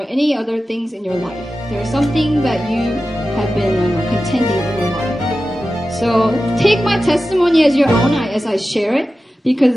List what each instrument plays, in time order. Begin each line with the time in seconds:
1.08 double bass section A#1, cello section A#2, bassoon F3, french horn section G3, viola section G4, clarinet D5, violin section F5 G5, flute F5
1.20 violin section D5
1.30 french horn section F3, viola section F4, violin section F5
1.41 violin section D5
1.51 french horn section A#3, viola section A#4, violin section F5 A#5
1.62 violin section D5
1.71 french horn section A3, viola section A4, violin section F5 A5
1.83 violin section D5
1.93 french horn section G3, viola section G4, violin section F5 G5
2.03 violin section D5
2.13 french horn section F3, viola section F4, violin section F5
2.24 violin section D5
2.34 french horn section G3, viola section G4, violin section F5 G5
2.45 violin section D5
2.54 french horn section A3, viola section A4, violin section F5 A5
2.65 violin section D5
2.75 double bass section A1, cello section A2, french horn section G3, viola section G4, clarinet D#5, violin section F5 G5
2.86 violin section D#5
2.95 french horn section F3, viola section F4, violin section F5
3.06 violin section D#5
3.15 french horn section D#3, viola section D#4, violin section D#5 F5
3.26 french horn section G3, viola section G4, violin section D#5 G5
3.37 violin section F5
3.47 violin section D#5
3.56 french horn section F3, viola section F4, violin section F5
3.66 french horn section D#3, viola section D#4, violin section D#5
3.76 violin section F5
3.87 violin section D#5
3.97 french horn section F3, viola section F4, violin section F5
4.06 violin section D#5
4.17 violin section F5
4.26 violin section D#5
4.35 double bass section G#1, cello section G#2, bassoon F3, french horn section A#3, viola section A#4, clarinet D5, violin section F5 A#5, flute F5
4.46 violin section D5
4.57 french horn section G#3, viola section G#4, violin section F5 G#5
4.68 violin section D5
4.78 french horn section D4, viola section D5, violin section F5 D6
4.88 violin section D5
4.98 french horn section C4, viola section C5, violin section F5 C6
5.08 violin section D5
5.18 double bass section F#1, cello section F#2, bassoon D#3, french horn section A#3, viola section A#4, clarinet D#5, violin section F#5 A#5, flute F#5
5.29 french horn section A3, viola section A4, violin section D#5 A5
5.40 violin section F#5
5.51 violin section D#5
5.62 double bass section F1, cello section F2, bassoon F3, french horn section G3, viola section G4, violin section F5 G5, flute F5
5.72 french horn section A3, viola section A4, violin section D#5 A5
5.83 violin section F5
5.94 violin section D#5
6.05 double bass section A#1, cello section A#2, french horn section A#3, viola section A#4, clarinet D5, violin section F5 A#5
6.16 violin section D5
6.28 violin section F5
6.40 violin section D5
6.50 violin section F5
6.63 violin section D5
6.74 violin section F5
6.86 violin section D5
6.97 violin section F5
7.09 violin section D5
7.20 violin section F5
7.32 violin section D5
7.44 violin section F5
7.55 violin section D5
7.66 violin section F5
7.78 violin section D5
7.88 double bass section A#1, cello section A#2, bassoon F3, french horn section A#3, viola section A#4, clarinet A#4, violin section A#4 D5, flute D5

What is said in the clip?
any other things in your life. There's something that you have been uh, contending in your life. So take my testimony as your own as I share it, because